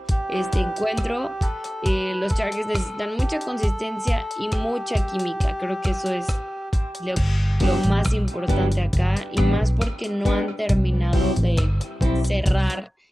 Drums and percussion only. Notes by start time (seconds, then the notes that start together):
0.09 kick, closed hi-hat
0.53 kick, closed hi-hat
0.76 closed hi-hat
0.97 kick, cross-stick, closed hi-hat
1.41 kick, closed hi-hat
1.64 closed hi-hat
1.86 kick, closed hi-hat
2.30 kick, closed hi-hat
2.52 closed hi-hat
2.75 kick, cross-stick, closed hi-hat
3.19 kick, closed hi-hat
3.41 closed hi-hat
3.63 kick, closed hi-hat
4.07 kick, closed hi-hat
4.31 closed hi-hat
4.52 kick, cross-stick, closed hi-hat
4.95 kick, closed hi-hat
5.19 closed hi-hat
5.40 kick, closed hi-hat
5.84 kick, cross-stick, closed hi-hat
6.06 closed hi-hat
6.29 kick, cross-stick, closed hi-hat
6.73 kick, closed hi-hat
6.95 closed hi-hat
7.16 kick, closed hi-hat, crash
7.60 kick, open hi-hat
7.83 closed hi-hat
8.05 kick, cross-stick, closed hi-hat
8.28 closed hi-hat
8.48 kick, closed hi-hat
8.72 closed hi-hat
8.93 kick, closed hi-hat
9.17 closed hi-hat
9.37 kick, cross-stick, closed hi-hat
9.81 kick, cross-stick, closed hi-hat
10.04 closed hi-hat
10.25 kick, closed hi-hat
10.69 kick, closed hi-hat
11.13 kick, open hi-hat
11.36 closed hi-hat
11.57 kick, cross-stick, closed hi-hat
11.81 closed hi-hat
12.01 kick, closed hi-hat
12.24 closed hi-hat
12.46 kick, closed hi-hat
12.70 closed hi-hat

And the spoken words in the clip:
este encuentro. Eh, los Chargers necesitan mucha consistencia y mucha química. Creo que eso es lo, más importante acá y más porque no han terminado de cerrar